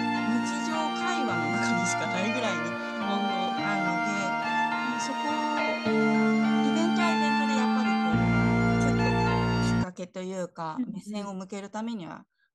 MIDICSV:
0, 0, Header, 1, 6, 480
1, 0, Start_track
1, 0, Key_signature, -2, "major"
1, 0, Tempo, 569260
1, 1099, Time_signature, 4, 2, 24, 8
1, 8300, End_track
2, 0, Start_track
2, 0, Title_t, "Glockenspiel"
2, 0, Program_c, 0, 9
2, 130, Note_on_c, 0, 89, 44
2, 609, Note_on_c, 0, 86, 46
2, 614, Note_off_c, 0, 89, 0
2, 851, Note_on_c, 0, 89, 42
2, 853, Note_off_c, 0, 86, 0
2, 1079, Note_off_c, 0, 89, 0
2, 1089, Note_on_c, 0, 89, 51
2, 1331, Note_on_c, 0, 91, 43
2, 1334, Note_off_c, 0, 89, 0
2, 1815, Note_off_c, 0, 91, 0
2, 2052, Note_on_c, 0, 89, 48
2, 2533, Note_on_c, 0, 86, 47
2, 2536, Note_off_c, 0, 89, 0
2, 2772, Note_on_c, 0, 89, 43
2, 2776, Note_off_c, 0, 86, 0
2, 3002, Note_off_c, 0, 89, 0
2, 3012, Note_on_c, 0, 89, 52
2, 3254, Note_on_c, 0, 91, 44
2, 3256, Note_off_c, 0, 89, 0
2, 3737, Note_off_c, 0, 91, 0
2, 3977, Note_on_c, 0, 89, 52
2, 4456, Note_on_c, 0, 87, 50
2, 4459, Note_off_c, 0, 89, 0
2, 4697, Note_on_c, 0, 89, 46
2, 4698, Note_off_c, 0, 87, 0
2, 4927, Note_off_c, 0, 89, 0
2, 4937, Note_on_c, 0, 89, 53
2, 5179, Note_off_c, 0, 89, 0
2, 5180, Note_on_c, 0, 91, 45
2, 5661, Note_off_c, 0, 91, 0
2, 5900, Note_on_c, 0, 89, 47
2, 6376, Note_on_c, 0, 86, 47
2, 6380, Note_off_c, 0, 89, 0
2, 6614, Note_on_c, 0, 89, 43
2, 6618, Note_off_c, 0, 86, 0
2, 6847, Note_off_c, 0, 89, 0
2, 6857, Note_on_c, 0, 89, 54
2, 7090, Note_on_c, 0, 91, 45
2, 7099, Note_off_c, 0, 89, 0
2, 7575, Note_off_c, 0, 91, 0
2, 7810, Note_on_c, 0, 89, 51
2, 8295, Note_off_c, 0, 89, 0
2, 8300, End_track
3, 0, Start_track
3, 0, Title_t, "Violin"
3, 0, Program_c, 1, 40
3, 0, Note_on_c, 1, 81, 46
3, 135, Note_on_c, 1, 82, 50
3, 148, Note_off_c, 1, 81, 0
3, 625, Note_on_c, 1, 79, 45
3, 638, Note_off_c, 1, 82, 0
3, 1100, Note_off_c, 1, 79, 0
3, 1105, Note_on_c, 1, 77, 54
3, 1788, Note_off_c, 1, 77, 0
3, 1825, Note_on_c, 1, 75, 49
3, 2068, Note_on_c, 1, 74, 49
3, 2081, Note_off_c, 1, 75, 0
3, 2540, Note_on_c, 1, 79, 50
3, 2552, Note_off_c, 1, 74, 0
3, 3025, Note_on_c, 1, 77, 57
3, 3037, Note_off_c, 1, 79, 0
3, 3737, Note_off_c, 1, 77, 0
3, 3742, Note_on_c, 1, 81, 57
3, 3982, Note_on_c, 1, 82, 53
3, 3995, Note_off_c, 1, 81, 0
3, 4711, Note_on_c, 1, 75, 49
3, 4723, Note_off_c, 1, 82, 0
3, 4947, Note_on_c, 1, 77, 55
3, 4960, Note_off_c, 1, 75, 0
3, 5428, Note_on_c, 1, 79, 52
3, 5441, Note_off_c, 1, 77, 0
3, 5904, Note_on_c, 1, 81, 59
3, 5916, Note_off_c, 1, 79, 0
3, 6382, Note_on_c, 1, 79, 50
3, 6394, Note_off_c, 1, 81, 0
3, 6857, Note_off_c, 1, 79, 0
3, 6862, Note_on_c, 1, 77, 55
3, 7575, Note_on_c, 1, 81, 55
3, 7587, Note_off_c, 1, 77, 0
3, 7813, Note_on_c, 1, 82, 58
3, 7825, Note_off_c, 1, 81, 0
3, 8300, Note_off_c, 1, 82, 0
3, 8300, End_track
4, 0, Start_track
4, 0, Title_t, "Clean electric guitar"
4, 0, Program_c, 2, 27
4, 0, Note_on_c, 2, 46, 40
4, 0, Note_on_c, 2, 58, 36
4, 0, Note_on_c, 2, 62, 38
4, 125, Note_on_c, 2, 65, 44
4, 354, Note_off_c, 2, 62, 0
4, 364, Note_on_c, 2, 62, 38
4, 374, Note_off_c, 2, 46, 0
4, 602, Note_off_c, 2, 58, 0
4, 605, Note_on_c, 2, 58, 37
4, 847, Note_off_c, 2, 65, 0
4, 850, Note_on_c, 2, 65, 41
4, 1089, Note_on_c, 2, 46, 45
4, 1332, Note_off_c, 2, 58, 0
4, 1335, Note_on_c, 2, 58, 40
4, 1560, Note_off_c, 2, 62, 0
4, 1570, Note_on_c, 2, 62, 42
4, 1801, Note_off_c, 2, 58, 0
4, 1812, Note_on_c, 2, 58, 36
4, 2053, Note_off_c, 2, 65, 0
4, 2056, Note_on_c, 2, 65, 44
4, 2284, Note_off_c, 2, 62, 0
4, 2294, Note_off_c, 2, 46, 0
4, 2294, Note_on_c, 2, 62, 40
4, 2526, Note_off_c, 2, 58, 0
4, 2536, Note_on_c, 2, 58, 41
4, 2773, Note_off_c, 2, 65, 0
4, 2777, Note_on_c, 2, 65, 41
4, 3014, Note_on_c, 2, 51, 47
4, 3017, Note_off_c, 2, 62, 0
4, 3018, Note_off_c, 2, 58, 0
4, 3039, Note_off_c, 2, 65, 0
4, 3252, Note_on_c, 2, 58, 41
4, 3493, Note_on_c, 2, 63, 42
4, 3726, Note_off_c, 2, 58, 0
4, 3736, Note_on_c, 2, 58, 40
4, 3975, Note_on_c, 2, 65, 49
4, 4208, Note_off_c, 2, 63, 0
4, 4218, Note_off_c, 2, 51, 0
4, 4218, Note_on_c, 2, 63, 39
4, 4450, Note_off_c, 2, 58, 0
4, 4460, Note_on_c, 2, 58, 44
4, 4696, Note_off_c, 2, 65, 0
4, 4699, Note_on_c, 2, 65, 46
4, 4939, Note_off_c, 2, 63, 0
4, 4941, Note_off_c, 2, 58, 0
4, 4943, Note_on_c, 2, 50, 45
4, 5181, Note_on_c, 2, 57, 38
4, 5420, Note_on_c, 2, 62, 44
4, 5648, Note_off_c, 2, 57, 0
4, 5658, Note_on_c, 2, 57, 39
4, 5892, Note_off_c, 2, 65, 0
4, 5895, Note_on_c, 2, 65, 50
4, 6136, Note_off_c, 2, 62, 0
4, 6139, Note_on_c, 2, 62, 41
4, 6142, Note_off_c, 2, 50, 0
4, 6364, Note_off_c, 2, 57, 0
4, 6374, Note_on_c, 2, 57, 43
4, 6613, Note_off_c, 2, 65, 0
4, 6616, Note_on_c, 2, 65, 42
4, 6855, Note_on_c, 2, 46, 45
4, 6857, Note_off_c, 2, 57, 0
4, 7097, Note_on_c, 2, 58, 38
4, 7334, Note_off_c, 2, 62, 0
4, 7337, Note_on_c, 2, 62, 41
4, 7573, Note_off_c, 2, 58, 0
4, 7576, Note_on_c, 2, 58, 40
4, 7813, Note_off_c, 2, 65, 0
4, 7816, Note_on_c, 2, 65, 49
4, 8050, Note_off_c, 2, 62, 0
4, 8057, Note_off_c, 2, 46, 0
4, 8060, Note_on_c, 2, 62, 41
4, 8295, Note_off_c, 2, 58, 0
4, 8300, Note_off_c, 2, 62, 0
4, 8300, Note_off_c, 2, 65, 0
4, 8300, End_track
5, 0, Start_track
5, 0, Title_t, "Pedal steel guitar"
5, 0, Program_c, 3, 26
5, 0, Note_on_c, 3, 53, 36
5, 0, Note_on_c, 3, 58, 33
5, 0, Note_on_c, 3, 62, 34
5, 0, Note_on_c, 3, 70, 42
5, 2980, Note_off_c, 3, 62, 0
5, 3020, Note_on_c, 3, 63, 36
5, 4900, Note_off_c, 3, 70, 0
5, 4902, Note_off_c, 3, 58, 0
5, 4921, Note_off_c, 3, 63, 0
5, 4935, Note_on_c, 3, 57, 36
5, 4937, Note_on_c, 3, 62, 39
5, 4939, Note_on_c, 3, 69, 45
5, 6840, Note_off_c, 3, 57, 0
5, 6841, Note_off_c, 3, 69, 0
5, 6855, Note_on_c, 3, 58, 35
5, 6860, Note_on_c, 3, 70, 45
5, 8300, Note_off_c, 3, 53, 0
5, 8300, Note_off_c, 3, 58, 0
5, 8300, Note_off_c, 3, 62, 0
5, 8300, Note_off_c, 3, 70, 0
5, 8300, End_track
6, 0, Start_track
6, 0, Title_t, "Picked electric bass"
6, 0, Program_c, 4, 34
6, 6854, Note_on_c, 4, 34, 47
6, 8300, Note_off_c, 4, 34, 0
6, 8300, End_track
0, 0, End_of_file